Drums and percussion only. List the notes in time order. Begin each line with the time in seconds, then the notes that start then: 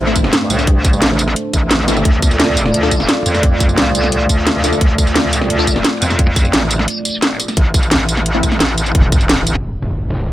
0.16 kick, closed hi-hat, tambourine
0.24 snare
0.33 snare, closed hi-hat, tambourine
0.50 closed hi-hat, tambourine
0.59 snare, tambourine
0.67 kick, closed hi-hat
0.85 kick, closed hi-hat, tambourine
0.93 tambourine
1.02 snare, closed hi-hat
1.19 closed hi-hat, tambourine
1.28 snare
1.36 closed hi-hat
1.53 kick, closed hi-hat, tambourine
1.71 snare, closed hi-hat, tambourine
1.88 closed hi-hat, tambourine
1.97 snare, tambourine
2.05 kick, closed hi-hat
2.22 kick, closed hi-hat, tambourine
2.31 tambourine
2.40 snare, closed hi-hat
2.57 closed hi-hat, tambourine
2.66 snare
2.74 closed hi-hat
2.91 kick, closed hi-hat, tambourine
3.00 snare
3.09 snare, closed hi-hat, tambourine
3.26 closed hi-hat, tambourine
3.34 snare, tambourine
3.43 kick, closed hi-hat
3.60 kick, closed hi-hat, tambourine
3.69 tambourine
3.78 snare, closed hi-hat
3.95 closed hi-hat, tambourine
4.04 snare
4.12 closed hi-hat
4.29 kick, closed hi-hat, tambourine
4.47 snare, closed hi-hat, tambourine
4.64 closed hi-hat, tambourine
4.73 snare, tambourine
4.81 kick, closed hi-hat
4.98 kick, closed hi-hat, tambourine
5.07 tambourine
5.16 snare, closed hi-hat
5.33 closed hi-hat, tambourine
5.41 snare
5.50 closed hi-hat
5.67 kick, closed hi-hat, tambourine
5.76 snare
5.85 snare, closed hi-hat, tambourine
6.02 closed hi-hat, tambourine
6.10 snare, tambourine
6.19 kick, closed hi-hat
6.36 kick, closed hi-hat, tambourine
6.45 tambourine
6.53 snare, closed hi-hat
6.71 closed hi-hat, tambourine
6.79 snare
6.88 closed hi-hat
7.05 closed hi-hat, tambourine
7.22 snare, closed hi-hat, tambourine
7.40 closed hi-hat, tambourine
7.48 snare, tambourine
7.57 kick, closed hi-hat
7.74 kick, closed hi-hat, tambourine
7.83 tambourine
7.91 snare, closed hi-hat
8.09 closed hi-hat, tambourine
8.17 snare
8.26 closed hi-hat
8.43 kick, closed hi-hat, tambourine
8.52 snare
8.60 snare, closed hi-hat, tambourine
8.78 closed hi-hat, tambourine
8.86 tambourine
8.95 kick, closed hi-hat
9.12 kick, closed hi-hat, tambourine
9.21 tambourine
9.29 snare, closed hi-hat
9.47 closed hi-hat, tambourine